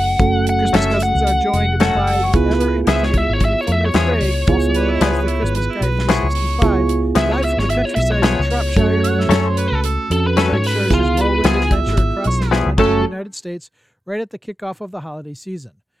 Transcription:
Already playing: F#1 A3 C#4 F#4 A4 F#5
0.19 F#1 A3 C#4 F#4 A4, kick, closed hi-hat
0.47 F#5, closed hi-hat
0.73 F#1 F#3 A3 C#4 A4 E5, snare, closed hi-hat
0.90 snare
1.00 F#5, closed hi-hat
1.15 C#2
1.27 closed hi-hat
1.53 F1, closed hi-hat
1.80 F#3 A3 C#4 F#4 A4, snare, closed hi-hat
1.95 F#1 A4
2.07 open hi-hat
2.24 C#5
2.33 C#2 B3 E4 F4 G#4 B4, kick, closed hi-hat
2.50 snare
2.60 closed hi-hat
2.87 C#2 F3 B3 E4 G#4 E5, snare, closed hi-hat
3.03 C#5, snare
3.14 E5, kick, closed hi-hat
3.29 G#1
3.33 C#5
3.40 kick, closed hi-hat
3.45 E5
3.61 C#5
3.67 F2, closed hi-hat
3.72 E5
3.85 C#5
3.94 E2 F3 B3 E4 G#4 C#5, snare, closed hi-hat
4.21 C#2, open hi-hat
4.47 C#2 B3 E4 F4 G#4, kick, closed hi-hat
4.74 B4, closed hi-hat
4.92 E4
5.01 C#2 F3 B3 E4 G#4 B4, snare, closed hi-hat
5.18 B4
5.28 E4, closed hi-hat
5.43 G#1 B4
5.55 B4, closed hi-hat
5.72 E4
5.81 B1 B4, closed hi-hat
5.99 snare
6.09 F3 B3 E4 G#4 C#5, snare, closed hi-hat
6.23 C#2
6.35 open hi-hat
6.62 C#2 B3 E4 F4 G#4, kick, closed hi-hat
6.89 closed hi-hat
7.15 C#2 F3 B3 E4 G#4 E5, snare, closed hi-hat
7.32 C#5
7.43 E5, closed hi-hat
7.57 G#1 C#5, snare
7.70 E5, closed hi-hat
7.85 C#5
7.95 B1 E5, closed hi-hat
8.12 C#5
8.22 F3 B3 E4 G#4 C#5, snare, closed hi-hat
8.39 C#2
8.50 open hi-hat
8.76 F#2 A3 C#4 F#4 A4, kick, closed hi-hat
9.04 F#5, closed hi-hat
9.20 E5, snare
9.29 F#2 F#3 A3 C#4 A4 C#5, snare, closed hi-hat
9.47 C5
9.57 B4, closed hi-hat
9.72 C#2
9.84 A4, closed hi-hat
10.10 F2 C#4 F#4 A4, closed hi-hat
10.27 B4
10.37 F#3 A3 C#4 A4, snare, closed hi-hat
10.52 G#2 C#5
10.64 B4, open hi-hat
10.90 C#2 B3 E4 F4 G#4, kick, closed hi-hat
11.17 B4, closed hi-hat
11.44 C#2 F3 B3 E4 G#4, snare, closed hi-hat
11.48 G#4
11.61 snare
11.71 E5, kick, closed hi-hat
11.86 G#1, snare
11.97 kick, closed hi-hat
12.24 B1 C#5, closed hi-hat
12.41 snare
12.51 F3 B3 E4 G#4, snare
12.66 C#2
12.78 F#1 F#3 A3 C#4 F#4 A4 C#5, kick, crash

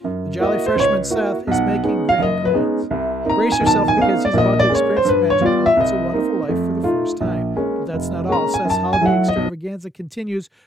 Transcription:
0.04 F#2
0.40 A#3 E4 F#4 D#5
0.66 C5
0.76 C#2
0.80 C#5
1.10 A#3 E4 F#4
1.47 B1
1.52 F#5
1.83 G#3 B3 C#4 D#4
2.09 F5
2.18 F#1 F#2
2.23 D#5
2.45 B4
2.54 G#3 B3 C#4 D#4
2.91 C2 C3
3.25 A#3 C4 D#4
3.30 A#5
3.52 G#5
3.60 B1 D#3
3.66 A5
3.88 G#5
3.97 A3 B3 C#4 D#4
4.02 F5
4.25 D5
4.33 A#1 A#2
4.38 D#5
4.59 D5
4.70 G#3 A#3 C#4
4.75 C#5
4.97 C5
5.05 G2 B4
5.30 C#5
5.41 G3 B3 F4
5.46 D5
5.66 E5
5.77 C2 D#5
6.13 A#3 C4 D#4
6.48 F2 A3
6.83 A3 D#4 F4
7.21 A#1
7.56 G#3 A#3 C#4
7.94 F1
8.29 G#3 A#3 C#4 A#5
8.54 G#5
8.65 F#2
8.70 A5
8.93 G#5
9.01 F#3 A3 E4
9.06 F#5
9.28 D#5
9.36 B1

